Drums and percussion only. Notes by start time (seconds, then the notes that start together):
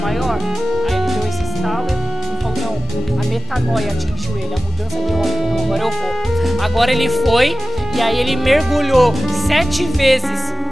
0.22 hi-hat pedal, ride, high conga, low conga
0.40 snare, ride
0.55 hi-hat pedal, ride
0.89 kick, hi-hat pedal, ride
1.07 snare, high conga
1.22 hi-hat pedal, ride
1.40 kick, high conga
1.55 hi-hat pedal, ride, low conga
1.89 kick, hi-hat pedal, ride
2.22 hi-hat pedal, ride, high conga
2.41 kick, snare, ride
2.55 snare, hi-hat pedal, ride
2.89 hi-hat pedal, ride, high conga, low conga
3.08 kick, snare
3.22 hi-hat pedal, ride, high conga
3.56 kick, hi-hat pedal, ride
3.75 snare, high conga, low conga
3.90 hi-hat pedal, ride
4.08 kick, high conga
4.23 hi-hat pedal, ride, low conga
4.42 ride
4.57 kick, hi-hat pedal, ride
4.76 snare
4.90 hi-hat pedal, ride
5.09 kick, snare
5.23 snare, hi-hat pedal, ride
5.58 snare, hi-hat pedal, ride, high conga, low conga
5.76 ride
5.92 hi-hat pedal, ride
6.25 kick, snare, hi-hat pedal, ride
6.43 snare, high conga
6.59 hi-hat pedal, ride
6.77 kick, high conga
6.92 hi-hat pedal, ride, low conga
7.26 kick, hi-hat pedal, ride
7.46 snare
7.60 snare, hi-hat pedal, ride
7.78 kick, ride
7.93 snare, hi-hat pedal, ride
8.26 hi-hat pedal, ride, high conga, low conga
8.45 kick
8.60 hi-hat pedal, ride
8.94 kick, hi-hat pedal, ride
9.12 snare, high conga
9.28 hi-hat pedal, ride
9.46 kick, high conga
9.61 hi-hat pedal, ride, low conga
9.80 ride
9.94 kick, hi-hat pedal, ride